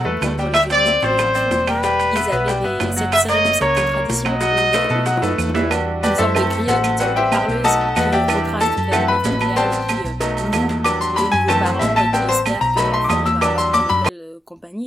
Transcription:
0.05 E2 A3 A4 B4, high bongo, high conga
0.21 D2, high bongo, low bongo, high conga, high timbale, low timbale, claves, maracas
0.38 G3 G4 G5, high bongo, high conga, maracas
0.54 E5, high bongo, high conga, high timbale, claves, maracas
0.70 C4 C5 D5, high conga, high timbale, maracas
0.86 high bongo, high conga, maracas
1.02 A1 C4 C5 D5, high bongo, high conga, high timbale, maracas
1.18 high bongo, high conga, low conga, high timbale, claves, maracas
1.35 C4 C5 D5, high bongo, high conga, maracas
1.51 E1, high bongo, low bongo, high conga, high timbale, maracas
1.67 G3 G4 B4 G5, high bongo, high conga, high timbale, claves, maracas
1.83 G3 G4 G5, high bongo, maracas
2.00 high conga, high timbale, maracas
2.16 B3 B4 E5, high bongo, high conga, high timbale, claves, maracas
2.32 B1 B3 B4 E5, high bongo, high conga, maracas
2.47 G3 G4 G5, high bongo, high conga, high timbale, maracas
2.64 G1 B3 B4 E5, high bongo, high conga
2.80 F#1, high bongo, low bongo, high conga, high timbale, low timbale, claves, maracas
2.96 F#3 F#4 F#5, high bongo, high conga, maracas
3.12 E5, high bongo, high conga, high timbale, claves, maracas
3.29 A#3 A#4 C#5 D#5, high conga, high timbale, maracas
3.45 high bongo, high conga, maracas
3.61 C#2 A#3 A#4 C#5, high conga, high timbale, maracas
3.77 high bongo, high conga, low conga, high timbale, claves, maracas
3.93 A#3 A#4 C#5, high bongo, high conga
4.09 B1, high bongo, low bongo, high conga, high timbale, maracas
4.25 F#3 F#4 D#5 F#5, high bongo, high conga, high timbale, claves, maracas
4.41 F#3 F#4 F#5, high bongo, maracas
4.57 high conga, high timbale, maracas
4.73 A3 A4 B4, high bongo, high conga, high timbale, claves, maracas
4.84 high bongo
4.89 B2 A3 A4 B4, maracas
4.96 low bongo
5.06 F#3 F#4 F#5, high bongo, high conga, high timbale, maracas
5.17 low bongo
5.22 F#2 A3 A4 B4, high conga, high timbale, maracas
5.28 low bongo
5.38 E2, high conga, high timbale, claves, maracas
5.50 low bongo
5.54 E3 E4 E5, high conga, low timbale, maracas
5.61 low bongo
5.70 G3 D4 F#4, cowbell, high conga, low agogo, claves, maracas
5.88 high conga
6.03 D4 G4 B4 D5, cowbell, high conga, low timbale, low agogo, maracas
6.18 F#2 E4 A4 C5 E5, high conga, low agogo, maracas
6.35 A3 C4 E4, cowbell, high conga, low conga, low agogo, claves, maracas
6.52 high conga, maracas
6.67 A1 F#4 A4 C5 F#5, cowbell, high conga, low timbale, low agogo, maracas
6.84 cowbell, high conga, low agogo, claves, maracas
7.00 G3 C4 F#4 B4 F#5, cowbell, maracas
7.16 G4 C5 E5 G5, cowbell, high conga
7.32 cowbell, high conga, low timbale, low agogo, claves, maracas
7.48 B1, maracas
7.64 F#3 A3 D#4 A4 D#5 F#5 A5, cowbell, high conga, low agogo, maracas
7.80 high conga, low agogo
7.96 E2 F#4 B4 D#5 F#5, cowbell, high conga, low timbale, low agogo, claves, maracas
8.12 G4 D5 E5 G5, cowbell, high conga, maracas
8.28 E3 G3 D4, cowbell, high conga, low agogo, claves, maracas
8.45 high conga
8.61 A4 A5, cowbell, high conga, low timbale, low agogo, maracas
8.77 F#2, high conga, low agogo, maracas
8.91 E3 A3 C4 A4 E5 F#5 A5, cowbell, high conga, low conga, low agogo, claves, maracas
9.08 B4 B5, high conga
9.24 A1, cowbell, high conga, low timbale, low agogo, maracas
9.41 cowbell, high conga, low agogo, claves, maracas
9.56 G3 B3 C4 C5 G5 A5 C6, cowbell, maracas
9.72 cowbell, high conga, maracas
9.89 cowbell, high conga, low timbale, low agogo, claves, maracas
10.04 B1, maracas
10.20 F#3 A3 D#4, cowbell, high conga, low agogo, maracas
10.37 high conga, low agogo, maracas
10.53 E2, cowbell, high conga, low timbale, low agogo, claves, maracas
10.69 cowbell, high conga, maracas
10.84 F#3 G3 D4 D6, cowbell, low agogo, claves, maracas
11.01 C6, high conga, maracas
11.16 B5, cowbell, high conga, low timbale, low agogo, maracas
11.32 F#2 G#5, high conga, low agogo, maracas
11.48 E3 A3 C4 A5, cowbell, high conga, low conga, low agogo, claves, maracas
11.64 C5, high conga, low conga, maracas
11.79 A1 E5, cowbell, high conga, low timbale, low agogo, maracas
11.96 A5, cowbell, high conga, low agogo, claves, maracas
12.13 G3 B3 C4 G5, cowbell, high conga, maracas
12.29 C5, cowbell, high conga
12.46 cowbell, high conga, low timbale, low agogo, claves, maracas
12.61 B1 A#5, maracas
12.76 F#3 A3 D#4 B5, cowbell, high conga, low agogo, maracas
12.94 C6, high conga, low agogo
13.04 D6
13.09 E2 D#6, cowbell, high conga, low timbale, low agogo, claves, maracas
13.26 E6, cowbell, high conga, maracas
13.41 F#3 G3 D4 D6, cowbell, low agogo, claves, maracas
13.58 C6, high conga, maracas
13.73 D6, cowbell, high conga, low timbale, low agogo, maracas
13.89 F#2 B5, high conga, low agogo, maracas
14.05 E3, cowbell, low agogo

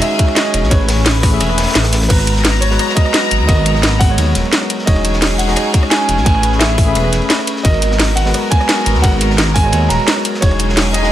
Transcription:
Already playing: D#3 F#3 G#3 C#4 D#4 F#4 G#4 C#5 D#5
0.00 E5, closed hi-hat, ride
0.19 kick, closed hi-hat, ride
0.28 cross-stick, ride
0.35 D#5, snare, closed hi-hat, ride
0.54 E1, cross-stick, closed hi-hat, ride
0.63 B1, snare
0.70 A1 A3 C#4 G#4 B4 C#5, kick, closed hi-hat, ride
0.88 snare, closed hi-hat, open hi-hat
0.98 snare
1.06 snare, closed hi-hat, open hi-hat
1.23 kick, cross-stick, snare, open hi-hat, ride
1.31 A3 C#4 G#4 E5
1.41 E1, cross-stick, closed hi-hat, ride
1.49 cross-stick
1.58 E1, snare, closed hi-hat, open hi-hat
1.63 snare, open hi-hat
1.67 snare, open hi-hat
1.70 snare, open hi-hat
1.75 A1, snare, closed hi-hat, open hi-hat
1.83 cross-stick, snare, open hi-hat
1.92 snare, closed hi-hat, open hi-hat
2.01 snare, open hi-hat
2.08 G#1 F#3 G#3 B3 F#4 B4 A#5, kick, closed hi-hat, ride, crash
2.19 cross-stick, ride
2.27 closed hi-hat, ride
2.36 snare
2.45 snare, closed hi-hat, open hi-hat
2.61 C#5, closed hi-hat, ride
2.70 G#3 B3 F#4 B4, snare
2.79 cross-stick, closed hi-hat, ride
2.89 snare
2.95 D#5, kick, closed hi-hat, ride
3.06 cross-stick, ride
3.14 snare, closed hi-hat, ride
3.31 G#1, closed hi-hat, ride
3.40 D#2
3.47 G#1 G#3 B3 F#4 A#4 D#5, kick, closed hi-hat, ride
3.58 cross-stick
3.66 closed hi-hat, ride
3.75 snare
3.83 snare, closed hi-hat, ride
3.99 F#5, kick, open hi-hat, ride
4.08 G#3 B3 F#4 C#5
4.18 D#2, closed hi-hat, ride
4.27 cross-stick
4.35 D#1, snare, closed hi-hat, ride
4.45 ride
4.53 snare, closed hi-hat, ride
4.62 cross-stick
4.70 closed hi-hat, ride
4.79 snare
4.86 E1 G#3 C#4 D#4 F#4 G#4 C#5 D#5, kick, closed hi-hat, ride
4.96 cross-stick, ride
5.05 closed hi-hat, ride
5.13 snare
5.22 snare, closed hi-hat, open hi-hat
5.38 F#5, closed hi-hat, ride
5.48 G#3 D#4 F#4 D#5, snare
5.56 cross-stick, closed hi-hat, ride
5.74 kick, closed hi-hat, ride
5.83 cross-stick, ride
5.90 G#5, snare, closed hi-hat, ride
6.09 E1, closed hi-hat, ride
6.17 B1, snare
6.25 A1 A3 C#4 G#4 B4 G#5, kick, closed hi-hat, ride
6.35 cross-stick
6.43 closed hi-hat, ride
6.52 snare
6.59 E5, snare, closed hi-hat, ride
6.78 kick, open hi-hat, ride
6.86 A3 C#4 G#4 E5
6.95 E1, closed hi-hat, ride
7.04 cross-stick
7.13 E1, snare, closed hi-hat, ride
7.22 ride
7.30 snare, closed hi-hat, ride
7.39 cross-stick
7.47 closed hi-hat, ride
7.56 snare
7.63 G#1 F#3 G#3 B3 F#4 A#4 D#5, kick, closed hi-hat, ride
7.74 cross-stick, ride
7.82 closed hi-hat, ride
7.91 snare
8.00 snare, closed hi-hat, open hi-hat
8.16 F#5, closed hi-hat, ride
8.25 G#3 B3 F#4 B4, snare
8.34 cross-stick, closed hi-hat, ride
8.51 G#5, kick, closed hi-hat, ride
8.60 cross-stick, ride
8.69 snare, closed hi-hat, ride
8.86 G#1, closed hi-hat, ride
8.95 D#2, snare
9.02 G#1 G#3 B3 F#4 A#4 F#5, kick, closed hi-hat, ride
9.12 cross-stick
9.21 closed hi-hat, ride
9.30 snare
9.38 snare, closed hi-hat, ride
9.54 G#5, kick, open hi-hat, ride
9.63 G#3 B3 F#4 C#5
9.72 D#2, closed hi-hat, ride
9.82 cross-stick
9.89 D#1 A#5, snare, closed hi-hat, ride
10.00 ride
10.07 snare, closed hi-hat, ride
10.17 cross-stick
10.25 closed hi-hat, ride
10.34 snare
10.41 E1 F#3 G#3 C#4 D#4 F#4 G#4 C#5, kick, closed hi-hat, ride
10.51 cross-stick, ride
10.59 closed hi-hat, ride
10.69 snare
10.77 snare, closed hi-hat, open hi-hat
10.93 D#5, closed hi-hat, ride
11.03 G#3 D#4 F#4 D#5, snare

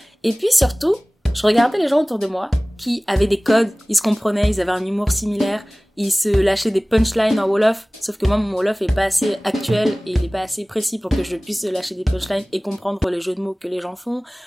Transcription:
0.30 closed hi-hat
0.61 kick, closed hi-hat
0.93 closed hi-hat
1.25 kick, closed hi-hat
1.57 snare, closed hi-hat
1.89 closed hi-hat
2.21 closed hi-hat
2.53 kick, closed hi-hat
2.85 closed hi-hat
3.16 kick, closed hi-hat
3.47 snare, closed hi-hat
3.79 closed hi-hat
4.11 closed hi-hat
4.43 kick, closed hi-hat
4.75 closed hi-hat
5.07 kick, closed hi-hat
5.39 snare, closed hi-hat
5.71 closed hi-hat
6.03 closed hi-hat
6.34 kick, closed hi-hat
6.66 closed hi-hat
6.98 kick, closed hi-hat
7.29 snare, closed hi-hat
7.62 closed hi-hat
7.93 closed hi-hat
8.25 kick, closed hi-hat
8.57 closed hi-hat
8.89 kick, closed hi-hat
9.21 snare
9.54 snare
9.68 mid tom
9.85 snare
10.16 kick, closed hi-hat
10.48 closed hi-hat
10.80 closed hi-hat
11.11 kick, snare, closed hi-hat
11.43 closed hi-hat
11.75 closed hi-hat
12.07 kick, closed hi-hat
12.39 closed hi-hat
12.71 closed hi-hat

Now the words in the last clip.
Et puis surtout, je regardais les gens autour de moi qui avaient des codes, ils se comprenaient, ils avaient un humour similaire, ils se lâchaient des punchlines en Wolof, sauf que moi mon Wolof est pas assez actuel et il est pas assez précis pour que je puisse lâcher des punchlines et comprendre les jeux de mots que les gens font.